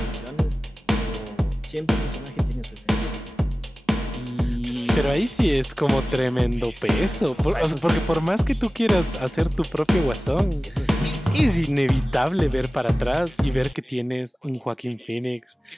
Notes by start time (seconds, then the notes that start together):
0.02 closed hi-hat
0.14 closed hi-hat
0.27 closed hi-hat
0.39 kick, closed hi-hat
0.52 closed hi-hat
0.64 closed hi-hat
0.77 closed hi-hat
0.89 kick, snare, closed hi-hat
1.02 closed hi-hat
1.14 closed hi-hat
1.27 closed hi-hat
1.39 kick, closed hi-hat
1.52 closed hi-hat
1.64 closed hi-hat
1.77 closed hi-hat
1.89 kick, snare, closed hi-hat
2.01 closed hi-hat
2.14 closed hi-hat
2.26 closed hi-hat
2.39 kick, closed hi-hat
2.51 closed hi-hat
2.64 closed hi-hat
2.76 closed hi-hat
2.89 kick, snare, closed hi-hat
3.02 snare, closed hi-hat
3.14 closed hi-hat
3.27 closed hi-hat
3.39 kick, closed hi-hat
3.51 closed hi-hat
3.64 closed hi-hat
3.76 closed hi-hat
3.89 kick, snare, closed hi-hat
4.01 closed hi-hat
4.14 closed hi-hat
4.27 closed hi-hat
4.39 kick, closed hi-hat
4.52 closed hi-hat
4.64 closed hi-hat
4.77 closed hi-hat
4.89 kick, snare, closed hi-hat
5.02 closed hi-hat
5.14 closed hi-hat
5.27 closed hi-hat
5.39 kick, closed hi-hat
5.52 closed hi-hat
5.64 closed hi-hat
5.77 closed hi-hat
5.89 kick, snare, closed hi-hat
6.02 closed hi-hat
6.14 closed hi-hat
6.27 closed hi-hat
6.39 kick, closed hi-hat
6.52 closed hi-hat
6.64 closed hi-hat
6.77 closed hi-hat
6.89 kick, snare, closed hi-hat
7.02 snare, closed hi-hat
7.14 closed hi-hat
7.27 closed hi-hat
7.39 kick, closed hi-hat
7.52 closed hi-hat
7.64 closed hi-hat
7.77 closed hi-hat
7.89 kick, snare, closed hi-hat
8.02 closed hi-hat
8.14 closed hi-hat
8.27 closed hi-hat
8.39 kick, closed hi-hat
8.52 closed hi-hat
8.64 closed hi-hat
8.77 closed hi-hat
8.89 kick, snare, closed hi-hat
9.02 closed hi-hat
9.14 closed hi-hat
9.27 closed hi-hat
9.39 kick, closed hi-hat
9.51 closed hi-hat
9.64 closed hi-hat
9.77 closed hi-hat
9.89 kick, snare, closed hi-hat
10.01 closed hi-hat
10.14 closed hi-hat
10.26 kick, closed hi-hat
10.39 kick, closed hi-hat
10.51 closed hi-hat
10.64 closed hi-hat
10.76 kick, closed hi-hat
10.89 kick, snare, closed hi-hat, high tom
11.01 snare, closed hi-hat, high tom
11.14 closed hi-hat
11.26 closed hi-hat, mid tom
11.39 kick, closed hi-hat, mid tom
11.51 closed hi-hat
11.64 closed hi-hat
11.76 closed hi-hat
11.89 kick, closed hi-hat, mid tom
12.01 closed hi-hat
12.14 closed hi-hat
12.27 closed hi-hat
12.39 kick, closed hi-hat, mid tom
12.51 closed hi-hat
12.64 closed hi-hat
12.77 closed hi-hat
12.89 kick, closed hi-hat, mid tom
13.02 closed hi-hat
13.14 closed hi-hat
13.27 closed hi-hat
13.39 kick, closed hi-hat, mid tom
13.52 closed hi-hat
13.64 closed hi-hat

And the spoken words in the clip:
versiones, pero siempre un personaje tiene su esencia. Pero ahí sí es como tremendo peso. porque por más que tú quieras hacer tu propio guasón, es inevitable ver para atrás y ver que tienes un Joaquín Phoenix,